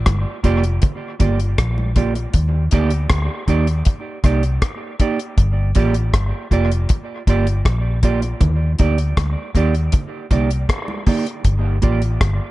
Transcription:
0.06 fingered electric bass G1, kick, cross-stick, closed hi-hat, high conga
0.43 fingered electric bass F1, clean electric guitar A#3 F4 G4 D5, kick, closed hi-hat
0.64 closed hi-hat
0.82 kick, closed hi-hat, low conga
1.19 fingered electric bass G1, clean electric guitar A#3 F4 G4 D5, kick, closed hi-hat, low conga
1.40 closed hi-hat
1.58 fingered electric bass A#1, kick, cross-stick, closed hi-hat
1.78 high conga
1.96 clean electric guitar A#3 F4 G4 D5, kick, closed hi-hat, low conga
2.15 muted clean electric guitar stroke, closed hi-hat
2.34 fingered electric bass D#2, kick, closed hi-hat
2.71 fingered electric bass D2, clean electric guitar A#3 D#4 G4 D5, kick, closed hi-hat
2.90 closed hi-hat
3.10 fingered electric bass D2, kick, cross-stick, closed hi-hat
3.48 fingered electric bass D#2, clean electric guitar A#3 D#4 G4 D5, kick, closed hi-hat
3.67 closed hi-hat
3.85 kick, closed hi-hat
4.24 fingered electric bass C2, clean electric guitar A#3 D#4 G4 D5, kick, cross-stick, closed hi-hat
4.43 closed hi-hat
4.62 kick, cross-stick, closed hi-hat
5.00 clean electric guitar A#3 D#4 G4 D5, kick, closed hi-hat
5.19 closed hi-hat
5.38 fingered electric bass G1, kick, closed hi-hat
5.75 fingered electric bass A1, clean electric guitar A#3 F4 G4 D5, kick, closed hi-hat
5.94 closed hi-hat
6.13 fingered electric bass G1, kick, cross-stick, closed hi-hat
6.51 fingered electric bass F1, clean electric guitar A#3 F4 G4 D5, kick, closed hi-hat
6.72 closed hi-hat
6.89 kick, closed hi-hat
7.27 fingered electric bass G1, clean electric guitar A#3 F4 G4 D5, kick, closed hi-hat
7.47 closed hi-hat
7.65 fingered electric bass A#1, kick, cross-stick, closed hi-hat
8.03 clean electric guitar A#3 F4 G4 D5, kick, closed hi-hat
8.22 muted clean electric guitar stroke, closed hi-hat
8.41 fingered electric bass D#2, kick, closed hi-hat, low conga
8.79 fingered electric bass D2, clean electric guitar A#3 D#4 G4 D5, kick, closed hi-hat
8.98 closed hi-hat
9.17 fingered electric bass D2, kick, cross-stick, closed hi-hat, high conga
9.55 fingered electric bass D#2, clean electric guitar A#3 D#4 G4 D5, kick, closed hi-hat
9.75 closed hi-hat
9.92 kick, closed hi-hat, low conga
10.31 fingered electric bass C2, clean electric guitar A#3 D#4 G4 D5, kick, closed hi-hat, low conga
10.51 closed hi-hat
10.69 kick, cross-stick, closed hi-hat
10.88 high conga
11.07 clean electric guitar A#3 D#4 G4 D5, kick, open hi-hat, low conga
11.27 closed hi-hat
11.45 fingered electric bass G1, kick, closed hi-hat
11.82 fingered electric bass A1, clean electric guitar A#3 F4 G4 D5, kick, closed hi-hat
12.02 closed hi-hat
12.21 fingered electric bass G1, kick, cross-stick, closed hi-hat

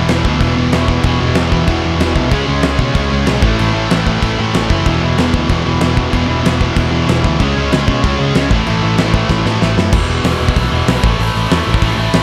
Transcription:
Already playing: distorted electric guitar E2 B2 E3
0.09 picked electric bass E1, distorted electric guitar E2 B2, snare, crash
0.13 distorted electric guitar E3
0.25 picked electric bass D2, distorted electric guitar E2 B2 E3, kick
0.41 picked electric bass E1, distorted electric guitar E2 B2 E3, kick, crash
0.57 picked electric bass E1, distorted electric guitar E2 B2 E3
0.72 picked electric bass E1, distorted electric guitar E2 B2 E3, snare, crash
0.88 distorted electric guitar E2 B2 E3, kick
1.03 picked electric bass E1, distorted electric guitar E2 B2 E3, kick, crash
1.20 picked electric bass E1, distorted electric guitar E2 B2 E3
1.35 picked electric bass E1, distorted electric guitar E2 B2 E3, snare, crash
1.51 distorted electric guitar E2 B2 E3, kick
1.67 picked electric bass E1, distorted electric guitar E2 B2 E3, kick, crash
1.83 distorted electric guitar E2 B2 E3, picked electric bass E2
1.99 picked electric bass E1, distorted electric guitar E2 B2 E3, snare, crash
2.15 picked electric bass C2, distorted electric guitar E2 B2 E3, kick
2.31 picked electric bass C#2, distorted electric guitar C#3 G#3 C#4, kick, crash
2.47 picked electric bass C#2, distorted electric guitar C#3 G#3 C#4
2.63 picked electric bass C#2, distorted electric guitar C#3 G#3 C#4, snare, crash
2.79 picked electric bass B2, distorted electric guitar C#3 G#3 C#4, kick
2.95 picked electric bass C#2, distorted electric guitar C#3 G#3 C#4, kick, crash
3.12 picked electric bass C#2, distorted electric guitar C#3 G#3 C#4
3.27 picked electric bass B1, distorted electric guitar C#3 G#3 C#4, snare, crash
3.42 picked electric bass A1, distorted electric guitar A2 E3 A3, kick
3.58 picked electric bass A1, distorted electric guitar A2 E3 A3, crash
3.74 picked electric bass A1, distorted electric guitar A2 E3 A3
3.90 picked electric bass A1, distorted electric guitar A2 E3 A3, snare, crash
4.07 distorted electric guitar A2 E3 A3, kick
4.22 picked electric bass A1, distorted electric guitar A2 E3 A3, kick, crash
4.39 picked electric bass A2, distorted electric guitar A2 E3 A3
4.54 picked electric bass A1, distorted electric guitar A2 E3 A3, snare, crash
4.70 picked electric bass F#1, distorted electric guitar A2 E3 A3, kick
4.86 picked electric bass E1, distorted electric guitar E2 B2 E3, kick, crash
5.03 picked electric bass E1, distorted electric guitar E2 B2 E3
5.18 picked electric bass E1, distorted electric guitar E2 B2 E3, snare, crash
5.34 picked electric bass D2, distorted electric guitar E2 B2 E3, kick
5.49 picked electric bass E1, distorted electric guitar E2 B2 E3, kick, crash
5.66 picked electric bass E1, distorted electric guitar E2 B2 E3
5.81 picked electric bass E1, distorted electric guitar E2 B2 E3, snare, crash
5.97 distorted electric guitar E2 B2 E3, kick
6.13 picked electric bass E1, distorted electric guitar E2 B2 E3, kick, crash
6.28 picked electric bass E1, distorted electric guitar E2 B2 E3
6.45 picked electric bass E1, distorted electric guitar E2 B2 E3, snare, crash
6.61 distorted electric guitar E2 B2 E3, kick
6.76 picked electric bass E1, distorted electric guitar E2 B2 E3, kick, crash
6.92 picked electric bass E2, distorted electric guitar E2 B2 E3
7.08 picked electric bass E1, distorted electric guitar E2 B2 E3, snare, crash
7.24 picked electric bass D2, distorted electric guitar E2 B2 E3, kick
7.40 picked electric bass C#2, distorted electric guitar C#3 G#3 C#4, kick, crash
7.57 picked electric bass C#2, distorted electric guitar C#3 G#3 C#4
7.72 picked electric bass C#2, distorted electric guitar C#3 G#3 C#4, snare, crash
7.87 picked electric bass B2, distorted electric guitar C#3 G#3 C#4, kick
8.04 picked electric bass C#2, distorted electric guitar C#3 G#3 C#4, kick, crash
8.19 picked electric bass C#2, distorted electric guitar C#3 G#3 C#4
8.35 picked electric bass C#2, distorted electric guitar C#3 G#3 C#4, snare, crash
8.51 picked electric bass A1, distorted electric guitar A2 E3 A3, kick
8.55 distorted electric guitar A3
8.67 picked electric bass A1, distorted electric guitar A2 E3 A3, crash
8.83 picked electric bass A1, distorted electric guitar A2 E3 A3
8.98 picked electric bass A1, distorted electric guitar A2 E3 A3, snare, crash
9.14 distorted electric guitar A2 E3 A3, kick
9.29 picked electric bass A1, distorted electric guitar A2 E3 A3, kick, snare
9.46 picked electric bass A2, distorted electric guitar A2 E3 A3, snare
9.62 picked electric bass A1, distorted electric guitar A2 E3 A3, snare
9.77 picked electric bass F#2, distorted electric guitar A2 E3 A3, snare
9.93 picked electric bass E1, distorted electric guitar E2 B2 E3, kick, crash
10.08 picked electric bass E1, distorted electric guitar E2 B2 E3
10.24 picked electric bass E1, distorted electric guitar E2 B2 E3, snare, open hi-hat
10.40 picked electric bass E1, distorted electric guitar E2 B2 E3
10.48 kick
10.56 picked electric bass B1, distorted electric guitar E2 B2 E3, kick, open hi-hat
10.72 picked electric bass E1, distorted electric guitar E2 B2 E3
10.88 picked electric bass B1, distorted electric guitar E2 B2 E3, snare, open hi-hat
11.04 picked electric bass A1, distorted electric guitar A2 E3 A3, kick
11.19 picked electric bass A1, distorted electric guitar A2 E3 A3, open hi-hat
11.35 picked electric bass A1, distorted electric guitar A2 E3 A3
11.51 picked electric bass E2, distorted electric guitar A2 E3 A3, snare, open hi-hat
11.66 picked electric bass A1, distorted electric guitar A2 E3 A3
11.74 kick
11.82 picked electric bass A1, distorted electric guitar A2 E3 A3, kick, open hi-hat
11.98 picked electric bass A1, distorted electric guitar A2 E3 A3
12.13 picked electric bass A1, distorted electric guitar A2 E3 A3, snare, open hi-hat

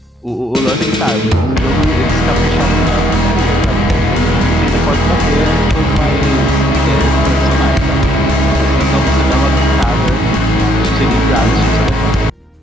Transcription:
0.55 snare
0.67 snare
0.81 snare
0.93 snare
1.07 snare
1.31 mid tom
1.57 fingered electric bass E1, overdriven electric guitar E2 B2 E3 G#3 B3 E4, clean electric guitar F#3, analog synth pad G#4 F#5 E6, kick, open hi-hat
1.83 overdriven electric guitar G#3 B3 E4, kick, open hi-hat
2.08 fingered electric bass E1, overdriven electric guitar E2 B2 E3 G#3 B3 E4, clean electric guitar F#3, open hi-hat
2.35 fingered electric bass E1, overdriven electric guitar G#3 B3 E4, open hi-hat
2.60 fingered electric bass E1, overdriven electric guitar E3 G#3 B3 E4, clean electric guitar F#4, open hi-hat
2.86 fingered electric bass E1, overdriven electric guitar E3 G#3 B3 E4, clean electric guitar G#4, open hi-hat
3.12 fingered electric bass E1, overdriven electric guitar E3 G#3 B3 E4, open hi-hat
3.38 overdriven electric guitar E3 G#3 B3 E4, clean electric guitar G#4, open hi-hat
3.63 fingered electric bass E1, overdriven electric guitar E2 B2 E3 G#3 B3, clean electric guitar F#3, analog synth pad G#5, kick, open hi-hat
3.67 overdriven electric guitar E4
3.90 overdriven electric guitar G#3 B3 E4, kick, open hi-hat
4.14 fingered electric bass E1, overdriven electric guitar E2 B2 E3 G#3 B3, clean electric guitar F#3, open hi-hat
4.18 overdriven electric guitar E4
4.41 fingered electric bass E1, overdriven electric guitar G#3 B3 E4, open hi-hat
4.67 fingered electric bass E1, overdriven electric guitar E3 G#3 B3 E4, clean electric guitar F#4, open hi-hat
4.93 fingered electric bass E1, overdriven electric guitar E3 G#3 B3 E4, clean electric guitar G#4, open hi-hat
5.19 fingered electric bass E1, overdriven electric guitar E3 G#3 B3 E4, open hi-hat
5.44 overdriven electric guitar E3 G#3 B3 E4, clean electric guitar G#4, open hi-hat
5.69 fingered electric bass C#2, overdriven electric guitar C#3 E3 G#3 C#4 E4, analog synth pad E5 C#6, kick, open hi-hat
5.95 overdriven electric guitar G#3 C#4 E4, kick, open hi-hat
6.20 fingered electric bass C#2, overdriven electric guitar C#3 E3 G#3 C#4 E4, open hi-hat
6.46 fingered electric bass C#2, overdriven electric guitar G#3 C#4 E4, open hi-hat
6.72 fingered electric bass C#2, overdriven electric guitar C#3 E3 G#3 C#4 E4, open hi-hat
6.98 fingered electric bass C#2, overdriven electric guitar C#3 G#3 C#4 E4, clean electric guitar G#4, open hi-hat
7.24 fingered electric bass C#2, overdriven electric guitar C#3 E3 G#3 C#4 E4, open hi-hat
7.50 overdriven electric guitar G#3 C#4 E4, clean electric guitar G#4, open hi-hat
7.77 fingered electric bass C#2, overdriven electric guitar C#3 E3 G#3 C#4 E4, kick, open hi-hat
8.03 overdriven electric guitar G#3 C#4 E4, kick, open hi-hat
8.28 fingered electric bass C#2, overdriven electric guitar C#3 E3 G#3 C#4 E4, open hi-hat
8.54 fingered electric bass C#2, overdriven electric guitar G#3 C#4 E4, open hi-hat
8.80 fingered electric bass C#2, overdriven electric guitar C#3 E3 G#3 C#4 E4, open hi-hat
9.06 fingered electric bass C#2, overdriven electric guitar C#3 G#3 C#4 E4, clean electric guitar G#4, open hi-hat
9.31 fingered electric bass C#2, overdriven electric guitar C#3 E3 G#3 C#4 E4, open hi-hat
9.57 overdriven electric guitar G#3 C#4 E4, clean electric guitar G#4, open hi-hat
9.81 fingered electric bass A1, overdriven electric guitar A2 E3 A3 C#4 E4, clean electric guitar F#3, analog synth pad A4 F#5 C#6, kick, open hi-hat
10.07 overdriven electric guitar A3 C#4 E4, kick, open hi-hat
10.34 fingered electric bass A1, overdriven electric guitar A2 E3 A3 C#4 E4, clean electric guitar F#3, open hi-hat
10.59 fingered electric bass A1, clean electric guitar F#3, overdriven electric guitar A3 C#4 E4, open hi-hat
10.84 fingered electric bass A1, overdriven electric guitar E3 A3 C#4 E4, snare, open hi-hat
11.11 fingered electric bass A1, overdriven electric guitar A2 E3 A3 C#4 E4, open hi-hat
11.36 fingered electric bass A1, overdriven electric guitar E3 A3 C#4 E4, clean electric guitar F#3, open hi-hat
11.62 overdriven electric guitar A3 C#4 E4, open hi-hat
11.88 fingered electric bass A1, overdriven electric guitar A2 E3 A3 C#4 E4, clean electric guitar F#3, analog synth pad G#5, kick, open hi-hat
12.14 overdriven electric guitar A3 C#4 E4, kick, open hi-hat

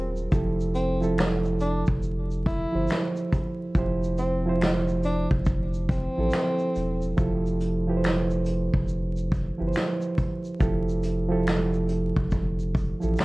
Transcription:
Already playing: sub bass D#1, reed electric piano F#3 F4 G#4 A#4 C5, tenor saxophone C4
0.16 shaker
0.31 sub bass F1, reed electric piano F3 E4 G4 A4, kick, shaker
0.61 shaker
0.75 tenor saxophone C4, closed hi-hat, shaker
1.01 reed electric piano F3 E4 G4 A4, shaker
1.18 finger snap, snare, shaker
1.45 shaker
1.60 tenor saxophone D4, closed hi-hat, shaker
1.86 sub bass F1, kick, shaker
2.03 shaker
2.31 shaker
2.46 tenor saxophone E4, kick, closed hi-hat, shaker
2.72 sub bass G1, reed electric piano F3 E4 G4 C5
2.88 finger snap, snare, shaker
3.16 shaker
3.32 kick, closed hi-hat, shaker
3.75 sub bass F1, reed electric piano F3 E4 G4 C5, kick, shaker
4.03 shaker
4.18 tenor saxophone C4, closed hi-hat, shaker
4.46 reed electric piano F3 E4 G4 C5
4.61 finger snap, snare, shaker
4.88 shaker
5.03 tenor saxophone D4, closed hi-hat, shaker
5.31 sub bass F1, kick
5.45 kick, shaker
5.74 shaker
5.89 tenor saxophone C4, kick, closed hi-hat, shaker
6.17 sub bass A1, reed electric piano F3 E4 G4 A4
6.30 finger snap, snare, shaker
6.59 shaker
6.75 sub bass E1, closed hi-hat, shaker
7.02 shaker
7.17 sub bass F1, reed electric piano F3 E4 G4 A4, kick, shaker
7.46 shaker
7.60 closed hi-hat, shaker
7.87 reed electric piano F3 E4 G4 B4
7.97 reed electric piano C5
8.04 finger snap, snare, shaker
8.30 shaker
8.46 closed hi-hat, shaker
8.74 sub bass F1, kick
8.88 shaker
9.17 shaker
9.32 kick, closed hi-hat, shaker
9.58 sub bass G1, reed electric piano F3 E4 G4 B4
9.68 reed electric piano C5
9.73 finger snap, snare, shaker
10.01 shaker
10.18 kick, closed hi-hat, shaker
10.44 shaker
10.60 sub bass F1, reed electric piano F3 E4 G4 A4, kick, shaker
10.89 shaker
11.03 closed hi-hat, shaker
11.29 reed electric piano F3 E4 G4 A4
11.47 finger snap, snare, shaker
11.73 shaker
11.89 closed hi-hat, shaker
12.16 sub bass F1, kick
12.31 kick, shaker
12.60 shaker
12.75 kick, closed hi-hat, shaker
13.00 sub bass A1, reed electric piano F3 E4 G4 A4, shaker
13.16 finger snap, snare, shaker

